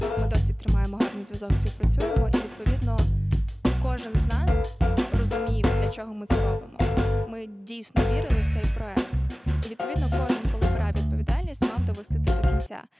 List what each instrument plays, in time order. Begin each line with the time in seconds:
0.01 clean electric guitar A4 B4 F5, snare, closed hi-hat
0.17 fingered electric bass G#1, closed hi-hat
0.35 fingered electric bass G1, kick, closed hi-hat
0.68 fingered electric bass A1, kick, closed hi-hat
0.84 closed hi-hat
1.00 snare, closed hi-hat
1.33 muted fingered electric bass stroke, closed hi-hat
1.50 fingered electric bass G1, kick, snare
1.66 closed hi-hat
1.83 fingered electric bass A1, kick
2.00 clean electric guitar A4 B4 F5, closed hi-hat
2.16 fingered electric bass B1, kick
2.33 snare, closed hi-hat
2.50 snare
2.66 fingered electric bass G1, kick, snare, closed hi-hat
2.82 fingered electric bass G#1, closed hi-hat
2.98 fingered electric bass G1, kick, closed hi-hat
3.31 kick, closed hi-hat
3.48 closed hi-hat
3.65 fingered electric bass B1, snare, closed hi-hat
3.98 snare, closed hi-hat
4.15 fingered electric bass D2, kick, snare
4.30 fingered electric bass D2, closed hi-hat
4.47 clean electric guitar A4 B4 F5, kick
4.64 closed hi-hat
4.80 fingered electric bass F2, clean electric guitar A4 B4 F5, kick, snare
4.97 snare, closed hi-hat
5.14 fingered electric bass G2, kick, snare
5.31 clean electric guitar A4 B4 F5, snare, closed hi-hat
5.48 fingered electric bass G#1
5.64 fingered electric bass G1, clean electric guitar A4 B4 F5, kick, snare, crash
6.30 fingered electric bass G1, clean electric guitar A4 B4 F5, kick, snare
6.79 fingered electric bass G1, clean electric guitar A4 B4 F5, kick, snare
6.97 fingered electric bass G1, clean electric guitar A4 B4 F5, kick, snare
7.96 fingered electric bass G1, clean electric guitar A4 B4 F5, kick, snare, crash
8.30 fingered electric bass D2, kick, crash
8.63 kick, closed hi-hat
8.80 muted fingered electric bass stroke
8.96 muted fingered electric bass stroke, snare, closed hi-hat
9.13 fingered electric bass C2
9.30 snare, closed hi-hat
9.46 fingered electric bass D2, snare
9.62 closed hi-hat
9.80 clean electric guitar F#4 C5 F5
9.95 fingered electric bass D2, open hi-hat
10.12 clean electric guitar F#4 C5 F5, snare
10.28 snare, closed hi-hat
10.45 kick, snare
10.62 fingered electric bass F2, clean electric guitar F#4 C5 F5, kick, snare, closed hi-hat
10.78 fingered electric bass D#2
10.95 fingered electric bass D2, closed hi-hat
11.28 kick, closed hi-hat
11.44 muted fingered electric bass stroke
11.61 muted fingered electric bass stroke, snare, closed hi-hat
11.77 fingered electric bass F2
11.94 closed hi-hat
12.10 fingered electric bass D2
12.26 clean electric guitar F#4 C5 F5, kick, closed hi-hat
12.43 fingered electric bass C2, clean electric guitar F#4 C5 F5, kick
12.60 open hi-hat